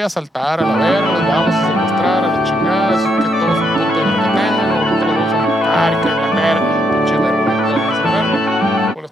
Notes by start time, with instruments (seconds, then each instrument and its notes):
0.60 upright piano A2, bagpipes A2 A3 G4, tin whistle G5
0.75 bagpipes A4 B4, tin whistle A5
0.89 upright piano E3 A3 C#4, bagpipes C#5 E5, tin whistle C#6
1.05 bagpipes E5, tin whistle B5
1.10 bagpipes B4
1.18 upright piano E2, tin whistle A5
1.23 bagpipes A4
1.33 bagpipes B4 C#5, tin whistle B5
1.46 upright piano E3 A3 C#4, bagpipes A4, tin whistle A5
1.63 bagpipes F#4, tin whistle F#5
1.75 upright piano G2, bagpipes G4, tin whistle G5
2.03 upright piano G3 B3 D4
2.33 upright piano D2
2.60 upright piano F#3 D4 E4
2.89 upright piano A2, bagpipes E5, tin whistle E6
3.05 bagpipes C#5
3.18 upright piano A3 C#4 E4, bagpipes E5, tin whistle E6
3.33 bagpipes D5, tin whistle D6
3.47 upright piano E2, bagpipes C#5, tin whistle C#6
3.57 bagpipes B4 E5
3.64 tin whistle B5
3.74 upright piano A3 C#4 E4, bagpipes A4, tin whistle A5
3.90 bagpipes C#5, tin whistle C#6
4.02 upright piano G2, bagpipes B4, tin whistle B5
4.18 bagpipes A4, tin whistle A5
4.29 bagpipes G4
4.34 upright piano G3 B3 D4, tin whistle G5
4.45 bagpipes B4
4.49 tin whistle B5
4.58 upright piano D2, bagpipes A4
4.63 tin whistle A5
4.71 bagpipes C#5
4.75 bagpipes B4, tin whistle B5
4.82 bagpipes C#5
4.87 upright piano F#3, bagpipes A4
4.91 upright piano D4 E4, tin whistle A5
5.03 bagpipes F#4, tin whistle F#5
5.12 bagpipes A4
5.16 upright piano A2, bagpipes G4, tin whistle G5
5.32 bagpipes A4, tin whistle A5
5.40 bagpipes C#5 E5
5.47 upright piano A3 C#4 E4, tin whistle C#6
5.62 bagpipes B4, tin whistle B5
5.75 upright piano E2, bagpipes A4, tin whistle A5
5.88 bagpipes C#5
5.93 tin whistle C#6
5.99 bagpipes B4 C#5
6.03 upright piano A3 C#4 E4, tin whistle B5
6.18 bagpipes C#5, tin whistle C#6
6.32 upright piano G2, bagpipes D5, tin whistle D6
6.61 upright piano G3 B3 D4
6.89 upright piano D2
7.18 upright piano F#3 D4 E4
7.47 upright piano A2, bagpipes G4, tin whistle G5
7.59 bagpipes B4
7.63 bagpipes A4, tin whistle A5
7.74 upright piano A3 C#4 E4, bagpipes C#5, tin whistle C#6
7.89 bagpipes B4 E5, tin whistle B5
8.04 upright piano E2, bagpipes A4, tin whistle A5
8.20 bagpipes B4, tin whistle B5
8.32 upright piano A3 C#4 E4, bagpipes A4, tin whistle A5
8.47 bagpipes F#4, tin whistle F#5
8.61 upright piano G2, bagpipes G4, tin whistle G5
8.78 bagpipes A4, tin whistle A5
8.88 upright piano G3 B3 D4, bagpipes A4 B4
8.92 tin whistle A5